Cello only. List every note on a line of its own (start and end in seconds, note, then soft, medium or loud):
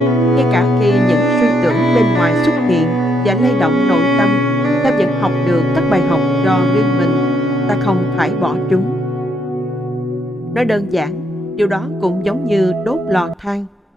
0.07 0.90 B3 medium
0.89 1.73 D4 loud
1.72 2.17 E4 loud
2.15 2.60 D4 medium
2.59 3.40 B3 medium
3.41 4.66 C#4 loud
4.64 5.08 D4 medium
5.07 9.23 C#4 medium